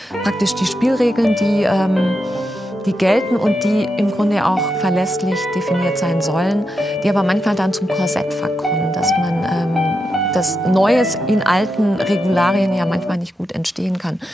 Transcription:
0.10 G2 B4
0.30 D3
0.49 B3
0.68 G4
0.85 D4
1.04 B3
1.22 G2 D5
1.41 D3
1.59 G3
1.78 D4
1.96 B2 C5
2.16 G3
2.35 C3
2.54 G3
2.72 A3
2.92 G4
3.08 E4 C5
3.28 A3
3.46 B2 D5
3.64 G3
3.82 B3
4.01 G4
4.19 D4
4.38 B3
4.57 D3 F#5
4.75 A3
4.94 F#4
5.12 A4
5.30 F#4 B4
5.49 A4
5.67 C#3 C#5
5.74 B4
5.82 A3 C#5
6.05 C#4
6.24 A4
6.42 E4
6.61 C#4
6.78 D3 D5
6.98 A3
7.16 G4
7.33 A4
7.51 G4
7.71 A4
7.89 D3 D5
8.09 A3
8.27 D4
8.45 A4
8.63 F#4 F#5
8.82 D4
9.00 G2 G5
9.19 D3
9.36 B3
9.55 G4
9.74 D4 G5
9.92 B3
10.11 G2 F#5
10.29 D3
10.48 E3
10.66 B3
10.85 G3 E5
11.03 E3
11.20 C3
11.40 G3
11.59 C4
11.77 G4
11.95 E4
11.99 D5
12.13 C4
12.32 B2
12.37 D5
12.51 F#3
12.70 B3
12.90 F#4
13.07 D4

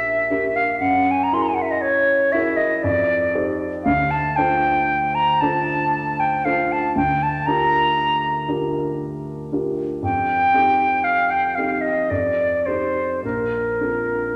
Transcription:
Already playing: D4 G4 A#4 E5
0.30 D4 G4 A#4
0.56 F5
0.80 F#2 F#5
1.11 G#5
1.24 A#5
1.33 E4 F#4 G#4 A#4 C6
1.43 A#5
1.49 G#5
1.54 F#5
1.62 E5
1.71 D#5
1.81 C#5
2.32 E4 F#4 G#4 A#4 E5
2.57 D#5
2.83 F2 D5
3.34 D#4 G4 A4 C5
3.84 D2 F5
4.11 A5
4.36 D4 F4 A4 C5 G5
5.15 A#5
5.41 D4 F4 A4 C5 A5
6.20 G5
6.45 D4 F4 A4 C5 F5
6.72 A5
6.96 D2 G5
7.23 A5
7.46 D4 F4 G4 A#4 A#5
8.48 D4 F4 G4 A#4
9.52 D4 F4 G4 A#4
10.02 F2 G5
10.54 C4 D#4 G4 A4
11.04 F5
11.30 G5
11.55 C4 D#4 G4 A4 F5
11.81 D#5
12.10 F2 D5
12.66 C4 D#4 G4 A4 C5
13.23 A#1 A#4
13.81 C4 D4 F4 A4

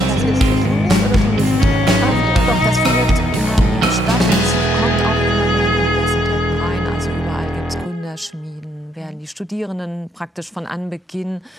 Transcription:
Already playing: C2 C3 G3 C4
0.16 G1 C3 G3 C4
0.40 G#1 G#2 D#3 G#3, kick, open hi-hat
0.65 G#2 D#3 G#3
0.89 G#1 G#2 D#3, snare, open hi-hat
1.12 G#1 G#2 D#3 G#3, kick, snare
1.35 G#1 G#2 D#3 C4, open hi-hat
1.60 G#1 G#2 D#3 C#4, kick
1.87 G#1 G#2 D#3 G#3, snare, open hi-hat
2.08 A#1 G#2 D#3 D#4
2.36 B1 B2 D#3 F#3, kick, open hi-hat
2.61 B1 B2 D#3
2.85 B1 B2 D#3, cross-stick, open hi-hat
3.09 E2 B2 D#3, kick
3.34 B1 B2 D#3, open hi-hat
3.58 A2 B2 D#3, kick
3.82 B1 B2 D#3 F#3, cross-stick, open hi-hat
4.06 B1 B2 D#3, snare
4.20 snare
4.29 E1 E3 G#3 B3 G#4, snare, crash
4.33 E4

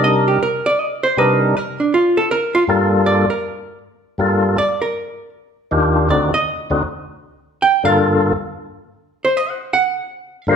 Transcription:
Already playing: C3 G3 D4 D#4 A#4
0.04 D#5
0.28 G4
0.43 A#4
0.66 D5
0.80 D#5
1.03 C5
1.17 C3 G3 D4 D#4 A#4 B4
1.42 A4
1.57 A#4
1.80 D4
1.94 F4
2.17 A4
2.31 A#4
2.55 F4
2.68 G2 G3 A#3 F4 A4
3.06 D5
3.30 A#4
4.18 G2 G3 A#3 F4 A4
4.58 D5
4.82 A#4
5.71 D#2 D#3 D4 F4 G4
6.09 D2 D3 C4 D#4 F#4 D5
6.34 D#5
6.70 D2 D3 C4 D#4 F#4
7.62 G5
7.83 G2 D3 A#3 F4 A4 F5
9.25 C5
9.37 D#5
9.50 F#5
9.73 F#5
10.47 G2 D3 A#3 F4 A#4 C5
10.52 G4

